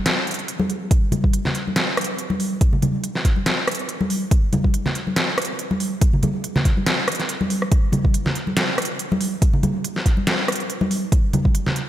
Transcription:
0.06 snare, closed hi-hat
0.27 closed hi-hat
0.31 closed hi-hat
0.34 closed hi-hat
0.39 closed hi-hat
0.48 closed hi-hat
0.60 high conga
0.70 closed hi-hat
0.91 kick, closed hi-hat
1.12 closed hi-hat, high conga, low conga
1.24 kick
1.33 closed hi-hat
1.45 snare, low conga
1.55 closed hi-hat
1.68 high conga
1.76 snare, closed hi-hat
1.97 cross-stick, closed hi-hat
2.01 closed hi-hat
2.04 closed hi-hat
2.18 closed hi-hat
2.30 high conga
2.40 open hi-hat
2.61 kick, closed hi-hat
2.73 low conga
2.82 closed hi-hat, high conga, low conga
3.04 closed hi-hat
3.15 snare
3.25 kick, closed hi-hat
3.36 high conga
3.46 snare, closed hi-hat
3.68 cross-stick, closed hi-hat
3.71 closed hi-hat
3.75 closed hi-hat
3.79 closed hi-hat
3.89 closed hi-hat
4.01 high conga
4.10 open hi-hat
4.31 kick, closed hi-hat
4.53 closed hi-hat, high conga, low conga
4.64 kick
4.74 closed hi-hat
4.86 snare, low conga
4.95 closed hi-hat
5.07 high conga
5.16 snare, closed hi-hat
5.38 cross-stick, closed hi-hat
5.42 closed hi-hat
5.45 closed hi-hat
5.59 closed hi-hat
5.71 high conga
5.80 open hi-hat
6.01 kick, closed hi-hat
6.13 low conga
6.23 closed hi-hat, high conga, low conga
6.44 closed hi-hat
6.56 snare, low conga
6.65 kick, closed hi-hat
6.77 high conga
6.86 snare, closed hi-hat
7.08 cross-stick, closed hi-hat
7.12 closed hi-hat
7.15 closed hi-hat
7.20 snare, closed hi-hat
7.29 closed hi-hat
7.41 high conga
7.50 open hi-hat
7.62 cross-stick
7.72 kick, closed hi-hat
7.92 closed hi-hat, high conga, low conga
8.05 kick
8.14 closed hi-hat
8.26 snare, low conga
8.35 closed hi-hat
8.47 high conga
8.57 snare, closed hi-hat
8.78 cross-stick, closed hi-hat
8.82 closed hi-hat
8.85 closed hi-hat
8.99 closed hi-hat
9.12 high conga
9.21 open hi-hat
9.42 kick, closed hi-hat
9.53 low conga
9.63 closed hi-hat, high conga, low conga
9.84 closed hi-hat
9.96 snare
10.06 kick, closed hi-hat
10.17 high conga
10.27 snare, closed hi-hat
10.48 cross-stick, closed hi-hat
10.52 closed hi-hat
10.55 closed hi-hat
10.60 closed hi-hat
10.70 closed hi-hat
10.81 high conga
10.91 open hi-hat
11.12 kick, closed hi-hat
11.33 closed hi-hat, high conga, low conga
11.45 kick
11.55 closed hi-hat
11.66 snare, low conga
11.76 closed hi-hat

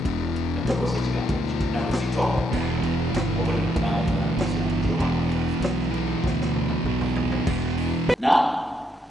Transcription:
0.03 E1 E2 B2, kick, ride
0.08 E3
0.36 ride
0.65 B1, ride
0.69 snare
0.96 E2 B2 E3, ride
1.29 D2, kick, ride
1.47 snare
1.60 kick, ride
1.78 snare
1.90 B1, snare, ride
2.22 ride
2.38 kick
2.51 E1 E2 B2, kick, crash
2.55 E3
2.83 E1, ride
3.14 G1, snare, ride
3.44 E2 B2 E3, ride
3.76 D2, kick, ride
4.07 kick, ride
4.36 G1 E2 B2 E3, ride
4.40 snare
4.69 ride
4.85 kick
4.97 E1 E2 B2, kick, ride
5.01 E3
5.31 ride
5.60 B1, snare, ride
5.80 snare
5.91 B2 E3, ride
5.95 E2
6.24 D2, kick, snare
6.41 snare
6.55 high tom
6.69 high tom
6.84 B1 E2 B2 E3, mid tom
7.01 mid tom
7.16 floor tom
7.32 floor tom
7.46 E1 E2 B2 E3, kick, crash
7.78 open hi-hat
8.08 A1 B4, snare, open hi-hat

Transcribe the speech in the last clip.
nabbi okosa ekigambo ekyo nabuzito obuli mugamba muganda musiramu ti owange mukafe na